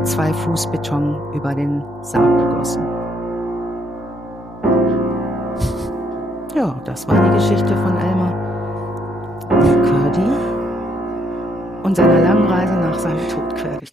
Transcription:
0.00 2.13 G#1 medium
0.00 2.13 F3 medium
0.00 2.14 C4 medium
0.00 2.15 F4 medium
2.14 4.61 A#1 medium
2.14 4.62 F3 medium
2.14 4.62 C#4 medium
2.14 4.63 F4 medium
4.63 7.09 A#1 medium
4.63 7.09 G3 medium
4.63 7.10 C4 medium
4.63 7.11 E4 medium
7.10 9.49 G#1 medium
7.10 9.49 G#3 medium
7.10 9.50 C4 medium
7.10 9.50 F4 medium
9.50 11.96 A#1 medium
9.50 11.97 G3 medium
9.50 11.97 C#4 medium
9.50 11.98 F4 medium
11.98 13.80 A#1 medium
11.98 13.80 G3 medium
11.98 13.80 C4 medium
11.98 13.80 E4 medium

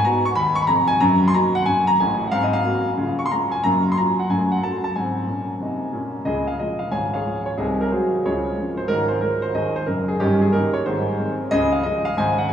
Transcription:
0.05 0.22 B3 soft
0.05 0.23 D#4 soft
0.05 0.23 F#4 medium
0.05 0.22 A#5 loud
0.25 0.35 C#6 loud
0.35 0.64 D#2 medium
0.35 0.54 B5 loud
0.55 0.62 C#6 loud
0.62 0.68 B5 loud
0.67 0.94 F1 medium
0.67 0.94 F2 medium
0.67 0.86 A#5 loud
0.88 0.98 G#5 loud
1.00 1.29 F#2 loud
1.00 1.24 A#5 loud
1.28 1.34 C6 loud
1.34 1.53 A#3 medium
1.34 1.53 D#4 medium
1.34 1.53 F#4 medium
1.34 1.53 A#5 loud
1.55 1.65 F#5 loud
1.66 1.94 F#2 medium
1.66 1.85 G#5 loud
1.87 1.98 A#5 loud
2.00 2.27 A1 medium
2.00 2.27 A2 medium
2.00 2.23 G#5 medium
2.27 2.33 F#5 medium
2.31 2.60 G#2 medium
2.31 2.51 C4 medium
2.31 2.43 F5 loud
2.43 2.54 D#5 medium
2.53 2.91 F5 loud
2.65 2.83 A#3 medium
2.65 2.84 C4 soft
2.65 2.84 F#4 medium
2.97 3.26 C#3 medium
2.97 3.17 F4 medium
3.19 3.25 C#6 medium
3.26 3.31 C6 loud
3.31 3.50 G#3 soft
3.31 3.50 C#4 soft
3.31 3.50 F4 soft
3.31 3.50 A#5 medium
3.52 3.62 G#5 loud
3.64 3.92 F#2 medium
3.64 3.83 A#3 medium
3.64 3.87 A#5 loud
3.92 3.97 C6 medium
3.98 4.16 F#3 soft
3.98 4.16 C#4 soft
3.98 4.16 F4 medium
3.98 4.15 A#5 medium
4.19 4.29 F#5 medium
4.29 4.57 F#2 medium
4.29 4.49 A3 soft
4.29 4.48 G#5 medium
4.52 4.61 F#5 medium
4.63 4.81 F#3 soft
4.63 4.81 C#4 soft
4.63 4.82 A4 soft
4.63 4.81 A5 medium
4.84 4.94 A5 medium
4.96 5.22 G#2 medium
4.96 5.23 C4 medium
4.96 5.97 G#5 medium
5.27 5.54 A#2 medium
5.27 5.55 C#4 soft
5.60 5.87 C3 medium
5.60 5.88 D#4 medium
5.93 6.19 A#2 medium
5.93 6.21 C#4 medium
6.25 6.54 C#2 medium
6.25 6.54 C#3 medium
6.25 6.47 G#4 medium
6.25 6.44 D#5 medium
6.47 6.57 F5 medium
6.59 6.78 F3 soft
6.59 6.78 G#3 soft
6.59 6.78 F4 soft
6.59 6.78 D#5 medium
6.79 6.89 F5 medium
6.91 7.19 G#1 soft
6.91 7.20 G#2 medium
6.91 7.12 C#5 medium
6.91 7.12 F5 medium
6.91 7.10 G#5 medium
7.14 7.45 G#4 medium
7.14 7.44 C#5 medium
7.14 7.42 F5 medium
7.25 7.43 F3 soft
7.25 7.44 G#3 soft
7.25 7.44 F4 soft
7.46 7.56 C#5 medium
7.58 7.86 C2 medium
7.58 7.86 C3 medium
7.58 7.78 C4 medium
7.58 7.78 D#4 medium
7.58 7.76 G#4 medium
7.81 7.90 A#4 medium
7.92 8.10 F#3 soft
7.92 8.10 G#3 soft
7.92 8.11 D#4 soft
7.92 8.23 F#4 medium
7.92 8.23 G#4 medium
7.92 8.19 C5 medium
8.25 8.52 C#2 medium
8.25 8.52 C#3 medium
8.25 8.76 F4 medium
8.25 8.75 G#4 medium
8.25 8.71 C#5 medium
8.57 8.75 F3 soft
8.57 8.76 G#3 soft
8.57 8.76 C#4 soft
8.77 8.87 C5 medium
8.88 9.17 G#1 medium
8.88 9.17 G#2 medium
8.88 9.09 D#4 medium
8.88 9.07 A#4 loud
9.08 9.19 C5 medium
9.21 9.39 D#3 soft
9.21 9.40 G#3 soft
9.21 9.40 D#4 soft
9.21 9.40 A#4 medium
9.42 9.52 C5 medium
9.54 9.82 D#2 medium
9.54 9.83 D#3 medium
9.54 9.75 G#4 medium
9.54 9.74 C5 medium
9.54 9.73 D#5 medium
9.76 9.86 C5 medium
9.87 10.14 F#1 medium
9.87 10.13 F#2 medium
9.87 10.05 A#4 medium
10.08 10.18 G#4 medium
10.20 10.48 G1 medium
10.20 10.49 G2 medium
10.20 10.41 C#4 medium
10.20 10.41 D#4 medium
10.20 10.38 G4 loud
10.42 10.52 G#4 medium
10.53 10.71 D#3 soft
10.53 10.71 A#3 soft
10.53 10.72 C#4 soft
10.53 10.74 D#4 medium
10.53 10.74 G4 medium
10.53 10.71 A#4 medium
10.73 10.84 C#5 medium
10.86 11.14 G#1 medium
10.86 11.14 G#2 medium
10.86 11.37 D#4 medium
10.86 11.37 G#4 medium
10.86 11.32 C5 medium
11.18 11.36 D#3 soft
11.18 11.37 G#3 soft
11.18 11.37 C4 medium
11.51 11.80 C#2 medium
11.51 11.79 C#3 medium
11.51 11.72 G#4 medium
11.51 11.70 D#5 loud
11.72 11.83 F5 medium
11.83 12.02 F3 soft
11.83 12.03 G#3 medium
11.83 12.03 C#4 soft
11.83 12.02 D#5 loud
12.05 12.15 F5 loud
12.17 12.45 G#1 medium
12.17 12.45 G#2 medium
12.17 12.38 C5 medium
12.17 12.38 D#5 medium
12.17 12.36 G#5 loud
12.38 12.48 F#5 loud
12.49 12.53 F#3 medium
12.49 12.53 G#3 soft
12.49 12.53 C4 medium
12.49 12.53 G#5 medium

